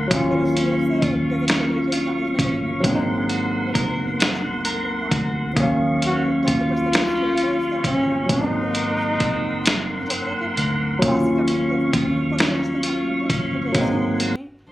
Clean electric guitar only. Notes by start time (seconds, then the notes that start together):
Already playing: G#2 A#3 C4
0.11 D#3
0.56 C#4
1.02 F4
1.48 C#4
1.93 F4
2.39 C#4
2.84 G#3
3.29 F#4
3.74 A#4
4.19 F#4
4.65 A#4
5.11 F#4
5.56 D#3
6.02 C#4
6.47 F4
6.92 B3
7.15 C#4
7.37 F4
7.83 C#4
8.29 G#2
8.74 A#3
9.20 C4
9.65 A#3
10.10 C4
10.56 A#3
11.02 D#3
11.47 C#4
11.93 F4
12.39 C#4
12.84 F4
13.30 C#4
13.75 G#3
14.21 F#4